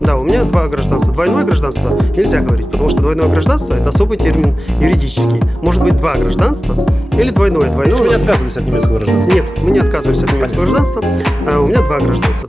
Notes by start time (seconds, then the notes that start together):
0.05 kick, cabasa
0.18 cabasa
0.29 G1 A#3 D4 F4 G4 A4, open hi-hat, cabasa
0.43 open hi-hat, high conga, cabasa
0.53 kick, cabasa
0.68 cabasa
0.77 G1, open hi-hat, high conga, cabasa
0.91 A#3 D4 F4 G4 A4, cabasa
1.02 kick, cabasa
1.16 cabasa
1.26 G2 A#3 D4 F4 G4 A4, open hi-hat, cabasa
1.40 cabasa
1.51 kick, cabasa
1.66 cabasa
1.75 G1, open hi-hat, cabasa
1.89 C4 D#4 F4 G4 G#4, cabasa
1.99 kick, cabasa
2.14 open hi-hat, cabasa
2.23 F1 C4 D#4 F4 G4 G#4, open hi-hat, cabasa
2.38 high conga, cabasa
2.49 kick, cabasa
2.62 cabasa
2.73 F1, open hi-hat, high conga, cabasa
2.87 C4 D#4 F4 G4 G#4, cabasa
2.97 kick, cabasa
3.11 cabasa
3.22 F2 C4 D#4 F4 G4 G#4, open hi-hat, cabasa
3.36 cabasa
3.46 kick, cabasa
3.60 C4 C#4 F4 G#4 A#4, high conga, cabasa
3.70 A#1, open hi-hat, cabasa
3.85 cabasa
3.95 kick, cabasa
4.10 cabasa
4.19 A#1 C4 C#4 F4 G#4 A#4, open hi-hat, cabasa
4.33 open hi-hat, high conga, cabasa
4.44 kick, cabasa
4.58 cabasa
4.68 A#1, open hi-hat, high conga, cabasa
4.82 C4 C#4 F4 G#4 A#4, cabasa
4.93 kick, cabasa
5.07 cabasa
5.16 A#2 C4 C#4 F4 G#4 A#4, open hi-hat, cabasa
5.31 cabasa
5.41 kick, cabasa
5.55 cabasa
5.66 A#1, open hi-hat, cabasa
5.79 C#4 D#4 F4 F#4 C#5, cabasa
5.90 kick, cabasa
6.04 open hi-hat, cabasa
6.14 D#1 C#4 D#4 F4 F#4 A#4, open hi-hat, cabasa
6.27 high conga, cabasa
6.39 kick, cabasa
6.53 cabasa
6.63 D#1, open hi-hat, high conga, cabasa
6.77 C#4 D#4 F4 F#4 C#5, cabasa
6.88 kick, cabasa
7.02 cabasa
7.12 D#2 C#4 D#4 F4 F#4 A#4, kick, open hi-hat, cabasa
7.26 cabasa
7.36 kick, cabasa
7.50 C#4 D#4 F4 F#4 A#4, high conga, cabasa
7.61 D#2, open hi-hat, cabasa
7.75 cabasa
7.85 A#4, kick, crash, cabasa
8.00 cabasa
8.09 G1 A#3 D4 F4 G4 A4, open hi-hat, cabasa
8.23 open hi-hat, high conga, cabasa
8.34 kick, clap, cabasa
8.48 cabasa
8.58 G1, open hi-hat, high conga, cabasa
8.72 A#3 D4 F4 G4 A4 D5, cabasa
8.83 kick, cabasa
8.97 low conga, cabasa
9.06 G2 A#3 D4 F4 G4 A#4 A5, open hi-hat, low conga, cabasa
9.21 high bongo, cabasa
9.31 kick, clap, cabasa
9.45 cabasa
9.56 G1, open hi-hat, cabasa
9.69 C4 D#4 F4 G4 G#4, high bongo, cabasa
9.80 G#4, kick, cabasa
9.94 open hi-hat, cabasa
10.04 F1 C4 D#4 F4 G4 G#4, open hi-hat, cabasa
10.18 high conga, cabasa
10.29 kick, clap, cabasa
10.43 cabasa
10.53 F1, open hi-hat, high conga, low conga, cabasa
10.67 C4 D#4 F4 G4 G#4 C5, cabasa
10.78 kick, cabasa
10.92 cabasa
11.02 F2 C4 D#4 F4 G#4 G5, open hi-hat, cabasa
11.17 cabasa
11.26 kick, clap, cabasa
11.40 C4 C#4 F4 G#4 A#4, high conga, cabasa
11.51 A#1, open hi-hat, cabasa
11.66 cabasa
11.75 C5, kick, cabasa
11.90 cabasa
11.99 A#1 C4 C#4 F4 G#4 A#4, open hi-hat, cabasa
12.13 open hi-hat, high conga, cabasa
12.24 kick, clap, cabasa
12.38 cabasa